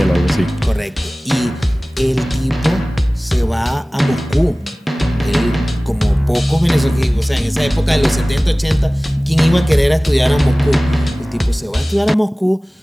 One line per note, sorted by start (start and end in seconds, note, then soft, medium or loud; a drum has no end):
0.00 0.25 C#2 loud
0.15 snare medium
0.28 0.59 G#1 medium
0.28 snare loud
0.28 closed hi-hat medium
0.48 closed hi-hat soft
0.62 0.92 D#2 medium
0.62 kick loud
0.62 closed hi-hat medium
0.96 1.94 D#2 medium
0.96 open hi-hat medium
1.30 snare loud
1.30 closed hi-hat medium
1.62 kick loud
1.62 closed hi-hat medium
1.82 closed hi-hat soft
1.97 2.27 A#1 medium
1.97 closed hi-hat medium
2.18 snare medium
2.31 3.29 A#1 medium
2.31 closed hi-hat medium
2.51 snare soft
2.64 snare loud
2.64 closed hi-hat loud
2.98 kick medium
2.98 closed hi-hat medium
3.31 3.62 D#2 medium
3.31 kick loud
3.31 closed hi-hat medium
3.65 4.64 D#2 medium
3.65 closed hi-hat medium
3.99 snare loud
3.99 closed hi-hat medium
4.18 closed hi-hat soft
4.33 kick medium
4.33 closed hi-hat medium
4.66 closed hi-hat medium
4.87 snare medium
5.00 5.99 A#1 medium
5.00 snare medium
5.00 closed hi-hat medium
5.20 snare soft
5.34 snare loud
5.34 closed hi-hat loud
5.54 snare medium
5.68 closed hi-hat medium
6.01 6.32 C#2 loud
6.01 kick loud
6.01 closed hi-hat medium
6.35 7.33 C#2 medium
6.35 open hi-hat medium
6.69 snare loud
6.69 closed hi-hat medium
7.03 kick medium
7.03 closed hi-hat medium
7.22 closed hi-hat soft
7.36 7.67 G#1 medium
7.36 closed hi-hat medium
7.56 snare medium
7.70 8.68 G#1 medium
7.70 closed hi-hat medium
7.91 snare soft
8.04 snare loud
8.04 closed hi-hat medium
8.37 kick medium
8.37 closed hi-hat medium
8.71 9.01 C#2 medium
8.71 kick loud
8.71 closed hi-hat medium
9.04 10.03 C#2 medium
9.04 closed hi-hat medium
9.38 snare loud
9.38 closed hi-hat medium
9.57 closed hi-hat soft
9.72 kick medium
9.72 closed hi-hat medium
10.05 10.36 C#2 medium
10.05 closed hi-hat medium
10.26 snare medium
10.39 11.04 C#2 loud
10.39 snare medium
10.39 closed hi-hat medium
10.60 snare soft
10.73 snare loud
10.73 closed hi-hat medium
10.93 snare medium
11.07 11.37 G#1 medium
11.07 closed hi-hat medium
11.40 11.71 D#2 medium
11.40 kick loud
11.40 closed hi-hat medium
11.74 12.14 D#2 medium
11.74 open hi-hat medium
12.08 snare loud
12.08 closed hi-hat medium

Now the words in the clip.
él o algo así. Correcto. Y el tipo se va a Moscú. Él, como pocos venezolanos, o sea, en esa época de los 70, 80, ¿quién iba a querer a estudiar a Moscú? El tipo se va a estudiar a Moscú